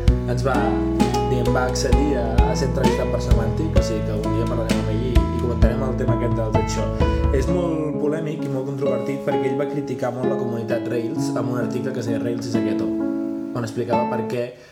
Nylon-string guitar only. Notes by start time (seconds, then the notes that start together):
0.54 E4
1.00 G#4
1.07 F#4
1.13 G#4
1.92 G#4
2.38 A4
2.83 B4
3.76 C#5
6.55 A4
7.01 B4
7.48 C#5
8.86 C#5
9.31 G#4
10.23 F4
10.70 E4
12.55 E4
13.93 A4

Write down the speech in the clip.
ens va diguem, va accedir a, a ser entrevistat per Semantic, o sigui que algun dia parlarem amb ell i, i comentarem el tema aquest del Z-Show. És molt polèmic i molt controvertit perquè ell va criticar molt la comunitat Rails amb un article que es deia Rails i Saqueto, on explicava per què